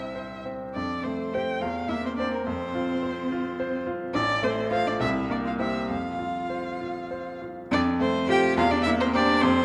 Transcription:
Already playing: grand piano C2 C4 C5, cello E4, violin E5
0.15 grand piano C5
0.46 grand piano C4
0.75 grand piano F2, cello D4, violin D5
1.04 grand piano A3, cello C4, violin C5
1.33 grand piano C4 C5, cello G4, violin G5
1.60 grand piano E2, cello F4, violin F5
1.88 grand piano A#3, cello E4, violin E5
2.02 cello C4, violin C5
2.16 grand piano C4 C5, cello D4, violin D5
2.32 cello A#3, violin A#4
2.45 grand piano F2, cello C4, violin C5
2.75 grand piano F4
3.03 grand piano C5
3.32 grand piano F4
3.60 grand piano C5
3.87 grand piano F4
4.14 grand piano A1, cello D4, violin D5
4.43 grand piano A3, cello C4, violin C5
4.70 cello F4, grand piano F4 C5, violin F5
4.86 cello D4, violin D5
5.00 grand piano C2, cello E4, violin E5
5.30 grand piano A#3, cello D4, violin D5
5.45 cello F4, violin F5
5.59 cello E4, grand piano G4 C5, violin E5
5.89 grand piano F2, cello F4, violin F5
6.19 grand piano F4
6.50 grand piano C5
6.81 grand piano F4
7.11 grand piano C5
7.42 grand piano F4
7.71 grand piano F2, cello D4, violin D5
8.00 grand piano A3, cello C4, violin C5
8.28 grand piano F4 C5, cello G4, violin G5
8.57 grand piano E2, cello F4, violin F5
8.71 cello D4, violin D5
8.83 grand piano A#3, cello E4, violin E5
9.00 cello C4, violin C5
9.14 cello D4, grand piano G4 C5, violin D5
9.42 grand piano F2, cello C4, violin C5

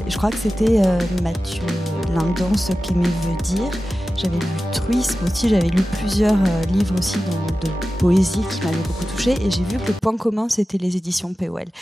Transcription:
Already playing: wobble bass G1, ambient pad G3 D4 D5 G5
0.16 wobble bass F1, kick, closed hi-hat
0.33 wobble bass G1, snare, closed hi-hat
0.50 open hi-hat
0.67 wobble bass G1, ambient pad A#5, kick, closed hi-hat
0.84 brass ensemble G3 D4 G4, snare, closed hi-hat
1.01 snare, closed hi-hat
1.18 wobble bass G2, kick, closed hi-hat
1.35 kick, closed hi-hat
1.52 kick, closed hi-hat
1.61 brass ensemble G3 D4 G4, snare
1.69 snare, closed hi-hat
1.86 snare, open hi-hat
2.03 wobble bass G1, kick, closed hi-hat
2.20 brass ensemble G3 D4 G4, snare, closed hi-hat
2.37 snare, closed hi-hat
2.54 wobble bass G#1, kick, closed hi-hat
2.71 kick, closed hi-hat
2.88 wobble bass G1, kick, closed hi-hat
3.05 snare, closed hi-hat
3.22 open hi-hat
3.39 wobble bass G1, ambient pad G5, kick, closed hi-hat
3.56 brass ensemble G3 D4 G4, snare, closed hi-hat
3.73 snare, closed hi-hat
3.91 wobble bass G2, kick, closed hi-hat
4.08 kick, closed hi-hat
4.25 kick, closed hi-hat
4.33 brass ensemble G3 D4 G4, snare
4.42 snare, closed hi-hat
4.59 snare, open hi-hat
4.76 wobble bass G1, kick, closed hi-hat
4.93 brass ensemble G3 D4 G4, snare, closed hi-hat
5.10 snare, closed hi-hat
5.27 wobble bass G1, kick, closed hi-hat
5.44 kick, closed hi-hat
5.61 wobble bass F1, kick, closed hi-hat
5.78 wobble bass G1, snare, closed hi-hat
5.95 open hi-hat
6.12 wobble bass G1, ambient pad A#5, kick, closed hi-hat
6.29 brass ensemble G3 D4 G4, snare, closed hi-hat
6.46 snare, closed hi-hat
6.63 wobble bass G2, kick, closed hi-hat
6.80 kick, closed hi-hat
6.97 kick, closed hi-hat
7.06 snare
7.14 snare, closed hi-hat
7.31 snare, open hi-hat
7.48 wobble bass G1, kick, closed hi-hat
7.66 snare, closed hi-hat
7.83 snare, closed hi-hat
8.00 wobble bass G2, kick, closed hi-hat
8.17 kick, closed hi-hat
8.34 brass ensemble G3 D4 G4, kick, closed hi-hat
8.42 brass ensemble G3 D4 G4, snare
8.51 snare, closed hi-hat
8.62 snare
8.68 brass ensemble G3 D4 G4, open hi-hat
8.74 snare
8.85 wobble bass G1, ambient pad G5, kick, closed hi-hat, crash
9.02 brass ensemble G3 D4 G4, snare, closed hi-hat
9.19 snare, closed hi-hat
9.36 wobble bass G2, kick, closed hi-hat
9.53 kick, closed hi-hat
9.70 kick, closed hi-hat
9.79 brass ensemble G3 D4 G4, snare
9.87 snare, closed hi-hat

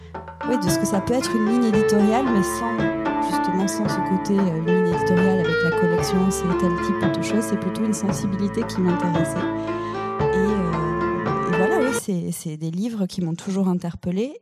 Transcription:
Already playing: upright bass E2, qanun A4, clarinet A4
0.14 darbuka tek, frame drum
0.28 darbuka ka
0.41 clarinet D4, qanun D4, darbuka tek
0.53 darbuka ka
0.67 upright bass A1, cello A2, qanun E4, clarinet E4, darbuka dum, frame drum
0.81 darbuka ka
0.94 darbuka tek, frame drum
1.21 qanun F4, clarinet F4, darbuka ka
1.46 qanun G4, clarinet G4, darbuka ka
1.72 upright bass C#2, clarinet A4, qanun A4, frame drum, darbuka dum
1.99 qanun G4, clarinet G4
2.25 clarinet F4, qanun F4, darbuka tek, frame drum
2.77 upright bass A1, clarinet E4, qanun E4, frame drum, darbuka dum
2.94 darbuka ka
3.05 qanun D4, clarinet D4, darbuka tek, frame drum
3.31 clarinet D4, qanun D4, darbuka ka
3.59 clarinet E4, qanun E4, darbuka ka
3.72 darbuka ka
3.83 upright bass A1, clarinet D4, frame drum, darbuka dum
3.88 qanun D4
4.38 darbuka tek, frame drum
4.65 clarinet A4, qanun A4
4.91 upright bass A1, cello A2, qanun A4, clarinet A4, darbuka dum, frame drum
5.05 darbuka ka
5.17 qanun A4, darbuka tek, frame drum
5.44 qanun A#4, clarinet A#4, darbuka ka
5.70 qanun A4, clarinet A4, darbuka ka
5.84 darbuka ka
5.92 qanun A4
5.98 upright bass C#2, qanun G4, clarinet G4, frame drum, darbuka dum
6.50 qanun F4, clarinet F4, darbuka tek, frame drum
6.78 qanun F4
7.02 upright bass A1, qanun E4, clarinet E4, frame drum, darbuka dum
7.17 darbuka ka
7.29 qanun E4, frame drum
7.43 darbuka ka
7.57 darbuka ka
7.96 darbuka ka
8.09 upright bass A1, darbuka dum, frame drum
8.36 darbuka ka
8.62 darbuka tek, frame drum
8.75 darbuka ka
8.88 qanun D4, clarinet D4, darbuka tek
9.02 darbuka ka
9.14 upright bass A1, cello A2, qanun E4, clarinet E4, darbuka dum, frame drum
9.35 qanun D4
9.40 qanun E4, clarinet E4, darbuka tek, frame drum
9.67 clarinet F4, qanun F4, darbuka ka
9.93 clarinet G4, qanun G4, darbuka ka
10.08 darbuka ka
10.19 upright bass C#2, clarinet A4, qanun A4, frame drum, darbuka dum
10.46 clarinet G4, qanun G4, darbuka ka
10.71 clarinet F4, qanun F4, darbuka tek, frame drum
11.01 qanun F4
11.25 upright bass A1, clarinet G4, qanun G4, frame drum, darbuka dum
11.40 darbuka ka
11.49 clarinet A4, qanun A4
11.53 darbuka tek, frame drum
11.77 clarinet A4, darbuka ka
11.81 qanun A#4
11.88 qanun A#4, clarinet A#4
11.95 qanun A#4

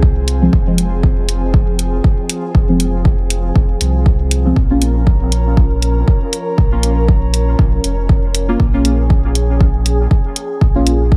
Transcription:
Already playing: sub bass C2, analog synth pad F3 C4 G#4
0.03 kick
0.28 closed hi-hat
0.42 synth stab F3 G#3 C4
0.53 sub bass F1, kick
0.67 synth stab F3 G#3 C4
0.78 closed hi-hat
1.03 kick
1.29 closed hi-hat
1.54 kick
1.79 closed hi-hat
2.04 kick
2.29 closed hi-hat
2.55 sub bass F1, kick
2.69 synth stab F3 G#3 C4
2.80 closed hi-hat
3.05 kick
3.30 closed hi-hat
3.56 sub bass F1, kick
3.81 sub bass C2, closed hi-hat
4.06 kick
4.31 closed hi-hat
4.45 synth stab F3 G#3 C4
4.56 sub bass A#1, analog synth pad C#4 A#4, kick
4.70 synth stab A#3 C#4 F4
4.82 closed hi-hat
5.07 kick
5.32 closed hi-hat
5.57 kick
5.82 closed hi-hat
6.08 kick
6.33 closed hi-hat
6.58 sub bass A#1, kick
6.72 synth stab A#3 C#4 F4
6.83 closed hi-hat
7.08 kick
7.34 closed hi-hat
7.59 sub bass A#1, kick
7.84 sub bass F1, closed hi-hat
8.09 kick
8.35 closed hi-hat
8.49 synth stab A#3 C#4 F4
8.60 sub bass A#1, analog synth pad G#4, kick
8.74 synth stab A#3 C#4 F4
8.85 closed hi-hat
9.10 kick
9.35 closed hi-hat
9.61 kick
9.86 closed hi-hat
10.11 kick
10.36 closed hi-hat
10.61 sub bass A#1, kick
10.75 synth stab A#3 C#4 F4
10.87 closed hi-hat
11.12 kick

